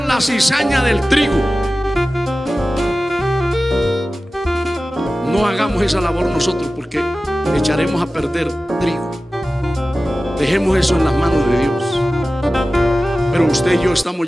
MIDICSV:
0, 0, Header, 1, 7, 480
1, 0, Start_track
1, 0, Key_signature, -3, "minor"
1, 0, Tempo, 312012
1, 1083, Time_signature, 4, 2, 24, 8
1, 21588, End_track
2, 0, Start_track
2, 0, Title_t, "Alto saxophone"
2, 0, Program_c, 0, 65
2, 165, Note_on_c, 0, 60, 78
2, 288, Note_off_c, 0, 60, 0
2, 438, Note_on_c, 0, 60, 76
2, 875, Note_off_c, 0, 60, 0
2, 913, Note_on_c, 0, 62, 75
2, 1101, Note_on_c, 0, 60, 81
2, 1124, Note_off_c, 0, 62, 0
2, 1376, Note_off_c, 0, 60, 0
2, 1385, Note_on_c, 0, 65, 75
2, 1553, Note_off_c, 0, 65, 0
2, 1568, Note_on_c, 0, 67, 89
2, 2758, Note_off_c, 0, 67, 0
2, 2822, Note_on_c, 0, 67, 85
2, 2992, Note_off_c, 0, 67, 0
2, 3012, Note_on_c, 0, 65, 91
2, 3142, Note_off_c, 0, 65, 0
2, 3301, Note_on_c, 0, 65, 80
2, 3471, Note_off_c, 0, 65, 0
2, 3484, Note_on_c, 0, 60, 85
2, 3789, Note_on_c, 0, 62, 78
2, 3812, Note_off_c, 0, 60, 0
2, 3980, Note_on_c, 0, 60, 86
2, 4003, Note_off_c, 0, 62, 0
2, 4291, Note_on_c, 0, 65, 90
2, 4314, Note_off_c, 0, 60, 0
2, 4753, Note_off_c, 0, 65, 0
2, 4762, Note_on_c, 0, 65, 88
2, 4949, Note_on_c, 0, 67, 92
2, 4972, Note_off_c, 0, 65, 0
2, 5242, Note_on_c, 0, 65, 82
2, 5265, Note_off_c, 0, 67, 0
2, 5436, Note_on_c, 0, 70, 94
2, 5459, Note_off_c, 0, 65, 0
2, 6243, Note_off_c, 0, 70, 0
2, 6671, Note_on_c, 0, 67, 79
2, 6836, Note_off_c, 0, 67, 0
2, 6863, Note_on_c, 0, 65, 85
2, 7126, Note_off_c, 0, 65, 0
2, 7155, Note_on_c, 0, 65, 79
2, 7347, Note_on_c, 0, 60, 79
2, 7370, Note_off_c, 0, 65, 0
2, 7546, Note_off_c, 0, 60, 0
2, 7555, Note_on_c, 0, 60, 57
2, 7634, Note_on_c, 0, 61, 72
2, 7657, Note_off_c, 0, 60, 0
2, 7768, Note_on_c, 0, 57, 56
2, 7791, Note_off_c, 0, 61, 0
2, 7806, Note_on_c, 0, 58, 78
2, 7829, Note_off_c, 0, 57, 0
2, 8098, Note_off_c, 0, 58, 0
2, 8106, Note_on_c, 0, 58, 82
2, 8547, Note_off_c, 0, 58, 0
2, 8597, Note_on_c, 0, 61, 80
2, 8774, Note_on_c, 0, 58, 81
2, 8797, Note_off_c, 0, 61, 0
2, 9080, Note_on_c, 0, 63, 70
2, 9103, Note_off_c, 0, 58, 0
2, 9246, Note_off_c, 0, 63, 0
2, 9255, Note_on_c, 0, 65, 86
2, 10441, Note_off_c, 0, 65, 0
2, 10710, Note_on_c, 0, 65, 89
2, 10993, Note_on_c, 0, 68, 76
2, 11016, Note_off_c, 0, 65, 0
2, 11169, Note_off_c, 0, 68, 0
2, 11177, Note_on_c, 0, 67, 86
2, 11444, Note_off_c, 0, 67, 0
2, 11474, Note_on_c, 0, 65, 75
2, 11660, Note_on_c, 0, 63, 79
2, 11683, Note_off_c, 0, 65, 0
2, 11945, Note_off_c, 0, 63, 0
2, 11952, Note_on_c, 0, 61, 79
2, 12391, Note_off_c, 0, 61, 0
2, 12526, Note_on_c, 0, 64, 54
2, 12600, Note_on_c, 0, 65, 78
2, 12623, Note_off_c, 0, 64, 0
2, 13641, Note_off_c, 0, 65, 0
2, 14344, Note_on_c, 0, 67, 75
2, 14525, Note_on_c, 0, 65, 77
2, 14548, Note_off_c, 0, 67, 0
2, 14809, Note_off_c, 0, 65, 0
2, 14818, Note_on_c, 0, 65, 72
2, 14989, Note_off_c, 0, 65, 0
2, 15017, Note_on_c, 0, 60, 73
2, 15288, Note_on_c, 0, 62, 70
2, 15311, Note_off_c, 0, 60, 0
2, 15478, Note_on_c, 0, 60, 73
2, 15502, Note_off_c, 0, 62, 0
2, 15734, Note_off_c, 0, 60, 0
2, 15744, Note_on_c, 0, 60, 76
2, 16247, Note_on_c, 0, 62, 74
2, 16270, Note_off_c, 0, 60, 0
2, 16428, Note_on_c, 0, 60, 78
2, 16451, Note_off_c, 0, 62, 0
2, 16720, Note_off_c, 0, 60, 0
2, 16730, Note_on_c, 0, 65, 76
2, 16900, Note_off_c, 0, 65, 0
2, 16909, Note_on_c, 0, 67, 87
2, 18110, Note_off_c, 0, 67, 0
2, 18159, Note_on_c, 0, 67, 85
2, 18346, Note_on_c, 0, 65, 90
2, 18369, Note_off_c, 0, 67, 0
2, 18638, Note_off_c, 0, 65, 0
2, 18648, Note_on_c, 0, 65, 80
2, 18782, Note_off_c, 0, 65, 0
2, 18818, Note_on_c, 0, 60, 86
2, 19106, Note_off_c, 0, 60, 0
2, 19115, Note_on_c, 0, 62, 78
2, 19204, Note_off_c, 0, 62, 0
2, 19295, Note_on_c, 0, 60, 85
2, 19434, Note_off_c, 0, 60, 0
2, 19587, Note_on_c, 0, 65, 88
2, 20059, Note_on_c, 0, 67, 88
2, 20082, Note_off_c, 0, 65, 0
2, 20245, Note_on_c, 0, 65, 93
2, 20268, Note_off_c, 0, 67, 0
2, 20524, Note_off_c, 0, 65, 0
2, 20533, Note_on_c, 0, 65, 81
2, 20726, Note_on_c, 0, 67, 89
2, 20749, Note_off_c, 0, 65, 0
2, 21571, Note_off_c, 0, 67, 0
2, 21588, End_track
3, 0, Start_track
3, 0, Title_t, "Grand piano"
3, 0, Program_c, 1, 0
3, 912, Note_on_c, 1, 61, 54
3, 913, Note_on_c, 1, 56, 61
3, 913, Note_on_c, 1, 67, 53
3, 914, Note_on_c, 1, 77, 65
3, 916, Note_on_c, 1, 72, 54
3, 1533, Note_off_c, 1, 56, 0
3, 1533, Note_off_c, 1, 61, 0
3, 1533, Note_off_c, 1, 67, 0
3, 1533, Note_off_c, 1, 77, 0
3, 1534, Note_off_c, 1, 72, 0
3, 1865, Note_on_c, 1, 62, 58
3, 1869, Note_on_c, 1, 56, 57
3, 1873, Note_on_c, 1, 58, 60
3, 1874, Note_on_c, 1, 73, 57
3, 1879, Note_on_c, 1, 79, 64
3, 2489, Note_off_c, 1, 62, 0
3, 2491, Note_off_c, 1, 56, 0
3, 2493, Note_off_c, 1, 58, 0
3, 2493, Note_off_c, 1, 73, 0
3, 2496, Note_off_c, 1, 79, 0
3, 3796, Note_on_c, 1, 62, 53
3, 3797, Note_on_c, 1, 58, 50
3, 3801, Note_on_c, 1, 53, 60
3, 3806, Note_on_c, 1, 68, 52
3, 3812, Note_on_c, 1, 73, 64
3, 4414, Note_off_c, 1, 62, 0
3, 4415, Note_off_c, 1, 58, 0
3, 4416, Note_off_c, 1, 53, 0
3, 4419, Note_off_c, 1, 68, 0
3, 4422, Note_off_c, 1, 73, 0
3, 5697, Note_on_c, 1, 55, 57
3, 5704, Note_on_c, 1, 60, 53
3, 5705, Note_on_c, 1, 65, 53
3, 5708, Note_on_c, 1, 70, 52
3, 5711, Note_on_c, 1, 74, 61
3, 6324, Note_off_c, 1, 55, 0
3, 6328, Note_off_c, 1, 60, 0
3, 6328, Note_off_c, 1, 65, 0
3, 6329, Note_off_c, 1, 70, 0
3, 6331, Note_off_c, 1, 74, 0
3, 7630, Note_on_c, 1, 63, 49
3, 7630, Note_on_c, 1, 68, 52
3, 7634, Note_on_c, 1, 53, 58
3, 7635, Note_on_c, 1, 58, 51
3, 7641, Note_on_c, 1, 73, 62
3, 8250, Note_off_c, 1, 63, 0
3, 8250, Note_off_c, 1, 68, 0
3, 8252, Note_off_c, 1, 53, 0
3, 8253, Note_off_c, 1, 58, 0
3, 8256, Note_off_c, 1, 73, 0
3, 9539, Note_on_c, 1, 55, 54
3, 9543, Note_on_c, 1, 60, 50
3, 9549, Note_on_c, 1, 65, 48
3, 9551, Note_on_c, 1, 70, 49
3, 9554, Note_on_c, 1, 75, 59
3, 10165, Note_off_c, 1, 55, 0
3, 10167, Note_off_c, 1, 60, 0
3, 10170, Note_off_c, 1, 65, 0
3, 10171, Note_off_c, 1, 70, 0
3, 10172, Note_off_c, 1, 75, 0
3, 11465, Note_on_c, 1, 56, 59
3, 11467, Note_on_c, 1, 51, 61
3, 11468, Note_on_c, 1, 61, 57
3, 11472, Note_on_c, 1, 67, 59
3, 11473, Note_on_c, 1, 72, 71
3, 12088, Note_off_c, 1, 56, 0
3, 12089, Note_off_c, 1, 51, 0
3, 12089, Note_off_c, 1, 61, 0
3, 12091, Note_off_c, 1, 67, 0
3, 12092, Note_off_c, 1, 72, 0
3, 13368, Note_on_c, 1, 63, 55
3, 13370, Note_on_c, 1, 58, 56
3, 13371, Note_on_c, 1, 53, 61
3, 13377, Note_on_c, 1, 68, 58
3, 13379, Note_on_c, 1, 73, 67
3, 14000, Note_off_c, 1, 63, 0
3, 14001, Note_off_c, 1, 53, 0
3, 14001, Note_off_c, 1, 58, 0
3, 14004, Note_off_c, 1, 68, 0
3, 14006, Note_off_c, 1, 73, 0
3, 15304, Note_on_c, 1, 53, 53
3, 15304, Note_on_c, 1, 58, 48
3, 15311, Note_on_c, 1, 62, 50
3, 15313, Note_on_c, 1, 68, 50
3, 15313, Note_on_c, 1, 73, 62
3, 15929, Note_off_c, 1, 53, 0
3, 15929, Note_off_c, 1, 58, 0
3, 15932, Note_off_c, 1, 62, 0
3, 15933, Note_off_c, 1, 68, 0
3, 15933, Note_off_c, 1, 73, 0
3, 16748, Note_on_c, 1, 53, 54
3, 16752, Note_on_c, 1, 73, 66
3, 16753, Note_on_c, 1, 58, 55
3, 16756, Note_on_c, 1, 62, 52
3, 16762, Note_on_c, 1, 68, 56
3, 16910, Note_off_c, 1, 53, 0
3, 16911, Note_off_c, 1, 73, 0
3, 16912, Note_off_c, 1, 58, 0
3, 16913, Note_off_c, 1, 62, 0
3, 16916, Note_off_c, 1, 68, 0
3, 17395, Note_on_c, 1, 55, 53
3, 17398, Note_on_c, 1, 60, 49
3, 17404, Note_on_c, 1, 65, 50
3, 17407, Note_on_c, 1, 74, 60
3, 17409, Note_on_c, 1, 70, 49
3, 18115, Note_off_c, 1, 55, 0
3, 18117, Note_off_c, 1, 60, 0
3, 18120, Note_off_c, 1, 65, 0
3, 18122, Note_off_c, 1, 70, 0
3, 18122, Note_off_c, 1, 74, 0
3, 19158, Note_on_c, 1, 55, 60
3, 19158, Note_on_c, 1, 60, 54
3, 19158, Note_on_c, 1, 70, 54
3, 19161, Note_on_c, 1, 65, 53
3, 19163, Note_on_c, 1, 74, 67
3, 19777, Note_off_c, 1, 55, 0
3, 19777, Note_off_c, 1, 60, 0
3, 19777, Note_off_c, 1, 70, 0
3, 19778, Note_off_c, 1, 65, 0
3, 19779, Note_off_c, 1, 74, 0
3, 20599, Note_on_c, 1, 60, 53
3, 20600, Note_on_c, 1, 55, 58
3, 20600, Note_on_c, 1, 65, 53
3, 20602, Note_on_c, 1, 74, 65
3, 20610, Note_on_c, 1, 70, 54
3, 21040, Note_off_c, 1, 55, 0
3, 21040, Note_off_c, 1, 60, 0
3, 21041, Note_off_c, 1, 65, 0
3, 21041, Note_off_c, 1, 74, 0
3, 21045, Note_off_c, 1, 70, 0
3, 21074, Note_on_c, 1, 65, 56
3, 21076, Note_on_c, 1, 60, 54
3, 21077, Note_on_c, 1, 55, 63
3, 21078, Note_on_c, 1, 70, 56
3, 21091, Note_on_c, 1, 72, 67
3, 21233, Note_off_c, 1, 65, 0
3, 21234, Note_off_c, 1, 60, 0
3, 21235, Note_off_c, 1, 55, 0
3, 21235, Note_off_c, 1, 70, 0
3, 21242, Note_off_c, 1, 72, 0
3, 21588, End_track
4, 0, Start_track
4, 0, Title_t, "Bass clarinet"
4, 0, Program_c, 2, 71
4, 14344, Note_on_c, 2, 46, 61
4, 14509, Note_off_c, 2, 46, 0
4, 14509, Note_on_c, 2, 46, 67
4, 14781, Note_off_c, 2, 46, 0
4, 14790, Note_on_c, 2, 44, 61
4, 14974, Note_off_c, 2, 44, 0
4, 14989, Note_on_c, 2, 38, 58
4, 15269, Note_on_c, 2, 43, 57
4, 15292, Note_off_c, 2, 38, 0
4, 15461, Note_on_c, 2, 38, 64
4, 15484, Note_off_c, 2, 43, 0
4, 15733, Note_off_c, 2, 38, 0
4, 15742, Note_on_c, 2, 38, 68
4, 16227, Note_on_c, 2, 43, 63
4, 16250, Note_off_c, 2, 38, 0
4, 16427, Note_on_c, 2, 38, 67
4, 16450, Note_off_c, 2, 43, 0
4, 16723, Note_off_c, 2, 38, 0
4, 16732, Note_on_c, 2, 44, 66
4, 16894, Note_off_c, 2, 44, 0
4, 16903, Note_on_c, 2, 46, 75
4, 18107, Note_off_c, 2, 46, 0
4, 18139, Note_on_c, 2, 46, 71
4, 18324, Note_off_c, 2, 46, 0
4, 18324, Note_on_c, 2, 46, 73
4, 18606, Note_off_c, 2, 46, 0
4, 18615, Note_on_c, 2, 44, 69
4, 18814, Note_on_c, 2, 38, 68
4, 18837, Note_off_c, 2, 44, 0
4, 18845, Note_off_c, 2, 38, 0
4, 19114, Note_on_c, 2, 43, 64
4, 19202, Note_off_c, 2, 43, 0
4, 19281, Note_on_c, 2, 38, 70
4, 19423, Note_off_c, 2, 38, 0
4, 19584, Note_on_c, 2, 46, 76
4, 20050, Note_off_c, 2, 46, 0
4, 20050, Note_on_c, 2, 46, 70
4, 20257, Note_off_c, 2, 46, 0
4, 20257, Note_on_c, 2, 46, 73
4, 20533, Note_off_c, 2, 46, 0
4, 20542, Note_on_c, 2, 44, 72
4, 20732, Note_on_c, 2, 46, 77
4, 20755, Note_off_c, 2, 44, 0
4, 21574, Note_off_c, 2, 46, 0
4, 21588, End_track
5, 0, Start_track
5, 0, Title_t, "Upright bass"
5, 0, Program_c, 3, 32
5, 122, Note_on_c, 3, 31, 76
5, 1034, Note_off_c, 3, 31, 0
5, 1063, Note_on_c, 3, 36, 74
5, 1793, Note_off_c, 3, 36, 0
5, 1863, Note_on_c, 3, 34, 61
5, 2010, Note_off_c, 3, 34, 0
5, 2019, Note_on_c, 3, 31, 78
5, 2942, Note_off_c, 3, 31, 0
5, 2997, Note_on_c, 3, 36, 80
5, 3720, Note_off_c, 3, 36, 0
5, 3953, Note_on_c, 3, 31, 81
5, 4403, Note_off_c, 3, 31, 0
5, 4436, Note_on_c, 3, 37, 69
5, 4884, Note_off_c, 3, 37, 0
5, 4905, Note_on_c, 3, 36, 75
5, 5824, Note_off_c, 3, 36, 0
5, 5879, Note_on_c, 3, 43, 75
5, 6600, Note_off_c, 3, 43, 0
5, 6838, Note_on_c, 3, 39, 75
5, 7750, Note_off_c, 3, 39, 0
5, 7768, Note_on_c, 3, 34, 74
5, 8229, Note_off_c, 3, 34, 0
5, 8262, Note_on_c, 3, 46, 64
5, 8716, Note_off_c, 3, 46, 0
5, 8748, Note_on_c, 3, 32, 77
5, 9665, Note_off_c, 3, 32, 0
5, 9704, Note_on_c, 3, 34, 75
5, 10623, Note_off_c, 3, 34, 0
5, 10672, Note_on_c, 3, 39, 75
5, 11122, Note_off_c, 3, 39, 0
5, 11133, Note_on_c, 3, 38, 69
5, 11592, Note_off_c, 3, 38, 0
5, 11606, Note_on_c, 3, 34, 78
5, 12534, Note_off_c, 3, 34, 0
5, 12584, Note_on_c, 3, 39, 76
5, 13313, Note_off_c, 3, 39, 0
5, 13531, Note_on_c, 3, 34, 74
5, 14458, Note_off_c, 3, 34, 0
5, 14495, Note_on_c, 3, 36, 73
5, 15420, Note_off_c, 3, 36, 0
5, 15472, Note_on_c, 3, 31, 79
5, 16389, Note_off_c, 3, 31, 0
5, 16449, Note_on_c, 3, 36, 76
5, 17359, Note_off_c, 3, 36, 0
5, 17392, Note_on_c, 3, 31, 77
5, 17844, Note_off_c, 3, 31, 0
5, 17897, Note_on_c, 3, 43, 67
5, 18337, Note_off_c, 3, 43, 0
5, 18380, Note_on_c, 3, 36, 80
5, 19285, Note_off_c, 3, 36, 0
5, 19311, Note_on_c, 3, 31, 79
5, 20230, Note_off_c, 3, 31, 0
5, 20284, Note_on_c, 3, 36, 74
5, 21005, Note_off_c, 3, 36, 0
5, 21241, Note_on_c, 3, 31, 74
5, 21588, Note_off_c, 3, 31, 0
5, 21588, End_track
6, 0, Start_track
6, 0, Title_t, "Muted upright bass strokes"
6, 3768, Note_on_c, 9, 29, 36
6, 3922, Note_off_c, 9, 29, 0
6, 6660, Note_on_c, 9, 29, 33
6, 6814, Note_off_c, 9, 29, 0
6, 13357, Note_on_c, 9, 29, 36
6, 13511, Note_off_c, 9, 29, 0
6, 21061, Note_on_c, 9, 29, 34
6, 21215, Note_off_c, 9, 29, 0
6, 21588, End_track
7, 0, Start_track
7, 0, Title_t, "Drums"
7, 128, Note_on_c, 9, 46, 37
7, 282, Note_off_c, 9, 46, 0
7, 424, Note_on_c, 9, 51, 59
7, 432, Note_on_c, 9, 38, 68
7, 578, Note_off_c, 9, 51, 0
7, 585, Note_off_c, 9, 38, 0
7, 908, Note_on_c, 9, 46, 34
7, 1062, Note_off_c, 9, 46, 0
7, 1081, Note_on_c, 9, 46, 40
7, 1235, Note_off_c, 9, 46, 0
7, 1565, Note_on_c, 9, 42, 51
7, 1719, Note_off_c, 9, 42, 0
7, 1851, Note_on_c, 9, 46, 35
7, 2005, Note_off_c, 9, 46, 0
7, 2041, Note_on_c, 9, 46, 39
7, 2194, Note_off_c, 9, 46, 0
7, 2511, Note_on_c, 9, 42, 48
7, 2519, Note_on_c, 9, 37, 52
7, 2665, Note_off_c, 9, 42, 0
7, 2673, Note_off_c, 9, 37, 0
7, 3007, Note_on_c, 9, 46, 41
7, 3161, Note_off_c, 9, 46, 0
7, 3477, Note_on_c, 9, 42, 49
7, 3631, Note_off_c, 9, 42, 0
7, 3772, Note_on_c, 9, 46, 34
7, 3780, Note_on_c, 9, 38, 46
7, 3926, Note_off_c, 9, 46, 0
7, 3933, Note_off_c, 9, 38, 0
7, 3959, Note_on_c, 9, 46, 38
7, 4113, Note_off_c, 9, 46, 0
7, 4253, Note_on_c, 9, 51, 58
7, 4261, Note_on_c, 9, 38, 68
7, 4407, Note_off_c, 9, 51, 0
7, 4414, Note_off_c, 9, 38, 0
7, 4733, Note_on_c, 9, 46, 35
7, 4887, Note_off_c, 9, 46, 0
7, 4921, Note_on_c, 9, 46, 37
7, 5075, Note_off_c, 9, 46, 0
7, 5401, Note_on_c, 9, 42, 47
7, 5555, Note_off_c, 9, 42, 0
7, 5703, Note_on_c, 9, 46, 34
7, 5857, Note_off_c, 9, 46, 0
7, 5879, Note_on_c, 9, 46, 38
7, 6033, Note_off_c, 9, 46, 0
7, 6353, Note_on_c, 9, 42, 45
7, 6360, Note_on_c, 9, 37, 53
7, 6506, Note_off_c, 9, 42, 0
7, 6514, Note_off_c, 9, 37, 0
7, 6646, Note_on_c, 9, 46, 35
7, 6800, Note_off_c, 9, 46, 0
7, 6827, Note_on_c, 9, 46, 38
7, 6981, Note_off_c, 9, 46, 0
7, 6996, Note_on_c, 9, 38, 26
7, 7148, Note_off_c, 9, 38, 0
7, 7148, Note_on_c, 9, 38, 37
7, 7298, Note_on_c, 9, 42, 49
7, 7302, Note_off_c, 9, 38, 0
7, 7451, Note_off_c, 9, 42, 0
7, 7598, Note_on_c, 9, 46, 33
7, 7752, Note_off_c, 9, 46, 0
7, 7787, Note_on_c, 9, 46, 39
7, 7941, Note_off_c, 9, 46, 0
7, 8263, Note_on_c, 9, 42, 47
7, 8271, Note_on_c, 9, 37, 54
7, 8417, Note_off_c, 9, 42, 0
7, 8425, Note_off_c, 9, 37, 0
7, 8562, Note_on_c, 9, 46, 36
7, 8715, Note_off_c, 9, 46, 0
7, 8750, Note_on_c, 9, 46, 37
7, 8904, Note_off_c, 9, 46, 0
7, 9239, Note_on_c, 9, 42, 48
7, 9393, Note_off_c, 9, 42, 0
7, 9538, Note_on_c, 9, 46, 34
7, 9692, Note_off_c, 9, 46, 0
7, 9717, Note_on_c, 9, 46, 39
7, 9871, Note_off_c, 9, 46, 0
7, 10194, Note_on_c, 9, 42, 50
7, 10202, Note_on_c, 9, 37, 55
7, 10348, Note_off_c, 9, 42, 0
7, 10356, Note_off_c, 9, 37, 0
7, 10674, Note_on_c, 9, 46, 38
7, 10827, Note_off_c, 9, 46, 0
7, 11148, Note_on_c, 9, 42, 52
7, 11301, Note_off_c, 9, 42, 0
7, 11444, Note_on_c, 9, 46, 35
7, 11452, Note_on_c, 9, 38, 37
7, 11598, Note_off_c, 9, 46, 0
7, 11606, Note_off_c, 9, 38, 0
7, 11635, Note_on_c, 9, 46, 40
7, 11789, Note_off_c, 9, 46, 0
7, 12108, Note_on_c, 9, 42, 46
7, 12115, Note_on_c, 9, 37, 54
7, 12262, Note_off_c, 9, 42, 0
7, 12269, Note_off_c, 9, 37, 0
7, 12400, Note_on_c, 9, 46, 37
7, 12553, Note_off_c, 9, 46, 0
7, 12584, Note_on_c, 9, 46, 40
7, 12738, Note_off_c, 9, 46, 0
7, 13066, Note_on_c, 9, 42, 51
7, 13220, Note_off_c, 9, 42, 0
7, 13361, Note_on_c, 9, 46, 35
7, 13515, Note_off_c, 9, 46, 0
7, 13548, Note_on_c, 9, 46, 38
7, 13702, Note_off_c, 9, 46, 0
7, 14038, Note_on_c, 9, 42, 46
7, 14046, Note_on_c, 9, 37, 53
7, 14192, Note_off_c, 9, 42, 0
7, 14199, Note_off_c, 9, 37, 0
7, 14504, Note_on_c, 9, 46, 39
7, 14658, Note_off_c, 9, 46, 0
7, 14993, Note_on_c, 9, 42, 50
7, 15147, Note_off_c, 9, 42, 0
7, 15279, Note_on_c, 9, 46, 35
7, 15432, Note_off_c, 9, 46, 0
7, 15468, Note_on_c, 9, 46, 38
7, 15622, Note_off_c, 9, 46, 0
7, 15951, Note_on_c, 9, 42, 49
7, 15959, Note_on_c, 9, 37, 57
7, 16105, Note_off_c, 9, 42, 0
7, 16113, Note_off_c, 9, 37, 0
7, 16237, Note_on_c, 9, 46, 35
7, 16391, Note_off_c, 9, 46, 0
7, 16429, Note_on_c, 9, 46, 38
7, 16583, Note_off_c, 9, 46, 0
7, 16915, Note_on_c, 9, 42, 49
7, 17068, Note_off_c, 9, 42, 0
7, 17404, Note_on_c, 9, 46, 42
7, 17558, Note_off_c, 9, 46, 0
7, 17881, Note_on_c, 9, 42, 46
7, 17888, Note_on_c, 9, 37, 56
7, 18034, Note_off_c, 9, 42, 0
7, 18042, Note_off_c, 9, 37, 0
7, 18172, Note_on_c, 9, 46, 35
7, 18326, Note_off_c, 9, 46, 0
7, 18359, Note_on_c, 9, 46, 40
7, 18513, Note_off_c, 9, 46, 0
7, 18835, Note_on_c, 9, 42, 48
7, 18989, Note_off_c, 9, 42, 0
7, 19315, Note_on_c, 9, 46, 39
7, 19468, Note_off_c, 9, 46, 0
7, 19611, Note_on_c, 9, 51, 60
7, 19619, Note_on_c, 9, 36, 71
7, 19765, Note_off_c, 9, 51, 0
7, 19773, Note_off_c, 9, 36, 0
7, 20095, Note_on_c, 9, 46, 34
7, 20249, Note_off_c, 9, 46, 0
7, 20280, Note_on_c, 9, 46, 39
7, 20433, Note_off_c, 9, 46, 0
7, 20762, Note_on_c, 9, 42, 50
7, 20915, Note_off_c, 9, 42, 0
7, 21064, Note_on_c, 9, 46, 36
7, 21218, Note_off_c, 9, 46, 0
7, 21237, Note_on_c, 9, 46, 39
7, 21391, Note_off_c, 9, 46, 0
7, 21588, End_track
0, 0, End_of_file